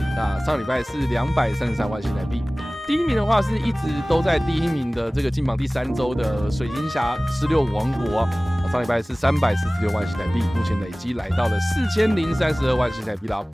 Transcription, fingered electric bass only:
Already playing: C2
0.23 C2
0.88 muted fingered electric bass stroke
1.01 C2
2.04 C2
2.30 C2
2.95 muted fingered electric bass stroke
3.07 C2
4.10 C2
4.36 C2
5.01 muted fingered electric bass stroke
5.13 C2
6.15 C2
6.41 C2
7.06 muted fingered electric bass stroke
7.18 C2
8.20 F2
8.46 F2
9.11 muted fingered electric bass stroke
9.24 F2
10.26 F2
10.52 F2
11.17 muted fingered electric bass stroke
11.29 F2
12.32 C2
12.57 C2

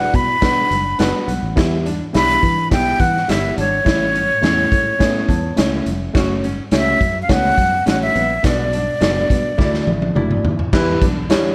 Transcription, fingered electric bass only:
0.14 B2
0.42 B2
0.71 F#1
1.00 F#1
1.28 B1
1.43 A1
1.57 E2
2.15 B1
2.43 E3
2.71 B1
3.00 E3
3.29 G1
3.58 G#1
3.86 A1
4.43 E2
4.72 A2
5.00 A2
5.29 E2
5.58 C#2
5.86 F1
6.15 F#1
6.72 C#2
7.01 F#2
7.29 C#2
7.58 F#2
7.87 A1
8.15 A#1
8.44 B1
9.01 F#1
9.30 B2
9.59 D2
9.87 A1
10.15 F#1
10.44 D#2
10.73 E2
11.02 B1

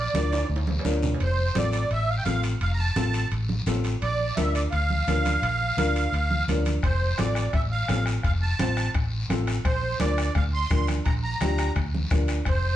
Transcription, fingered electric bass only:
0.14 D2
0.49 D2
0.85 D2
1.20 F1
1.55 A1
1.91 A1
2.26 A1
2.61 F1
2.96 A1
3.32 A1
3.66 A1
4.02 A#1
4.37 D2
4.72 D2
5.07 D2
5.42 A#1
5.77 D2
6.12 D2
6.48 D2
6.83 F1
7.19 A1
7.53 A1
7.89 A1
8.24 F1
8.59 A1
8.94 A1
9.30 A1
9.65 A#1
10.00 D2
10.35 D2
10.71 D2
11.06 A#1
11.41 D2
11.76 D2
12.11 D2
12.46 F1

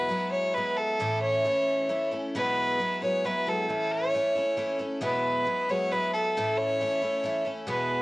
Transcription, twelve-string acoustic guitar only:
Already playing: E2 B2 B3 E4
0.09 F#3 G#3 B3 E4
0.56 F#3 G#3 B3 E4
0.99 A2 E3 A3 C#4 E4
1.44 E3 A3 C#4 E4
1.89 E3 A3 C#4 E4
2.11 A3 C#4 E4
2.35 E2 B2 F#3 G#3 B3 E4
2.79 F#3 G#3 B3 E4
3.02 F#3 G#3 B3 E4
3.24 F#3 G#3 B3 E4
3.47 F#3 G#3 B3 E4
3.68 A2 E3 A3 C#4 E4
4.13 E3 A3 C#4 E4
4.35 A3 C#4 E4
4.57 E3 A3 C#4 E4
4.79 A3 C#4 E4
5.01 E2 B2 F#3 G#3 B3 E4
5.45 F#3 G#3 B3 E4
5.69 F#3 G#3 B3 E4
5.92 F#3 G#3 B3 E4
6.37 A2 E3 A3 C#4 E4
6.81 E3 A3 C#4 E4
7.02 A3 C#4 E4
7.24 E3 A3 C#4 E4
7.45 A3 C#4 E4
7.67 E2 B2 E3 G#3 B3 F#4

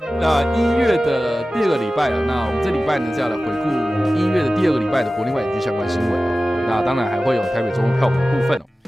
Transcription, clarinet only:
0.06 F5
1.03 D#5
1.52 F5
2.00 G5
2.47 D#5
2.94 G5
3.43 F5
3.92 D#5
4.88 F5
5.35 D#5
5.83 G#5
6.77 F5
7.69 G5
8.18 G#5

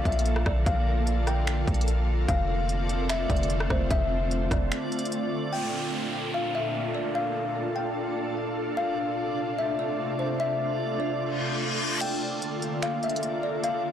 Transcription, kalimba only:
0.06 E5
0.46 D5
0.67 F5
1.27 G5
2.29 F5
3.10 E5
3.30 D5
3.71 C5
3.91 E5
4.51 D5
5.53 G5
6.34 F5
6.55 E5
6.95 D5
7.15 F5
7.76 G5
8.77 F5
9.59 E5
9.79 D5
10.19 C5
10.40 E5
11.00 D5
12.01 G5
12.83 F5
13.04 E5
13.43 D5
13.64 F5

